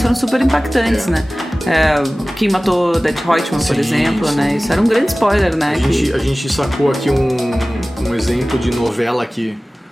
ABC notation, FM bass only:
X:1
M:4/4
L:1/16
Q:"Swing 16ths" 1/4=135
K:F#dor
V:1 name="FM bass" clef=bass
z3 C,,4 B,,, z C,, B,,, z4 B,,, | F,,, z2 F,,,4 E,,, z3 F,,, z3 E,,, | z3 F,,,4 E,,, z F,,, E,,, z4 C,, | C,, z2 C,,4 B,,, z3 C,, z3 B,,, |
z3 C,,4 B,,, z C,, G,,, C,,4- C,, |]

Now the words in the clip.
sim. foram super impactantes, É. né? É, quem matou Det Reutemann, por Sim, exemplo, né? sim. Isso era um grande spoiler, né? A que- gente, a gente sacou aqui um, um exemplo de novela que,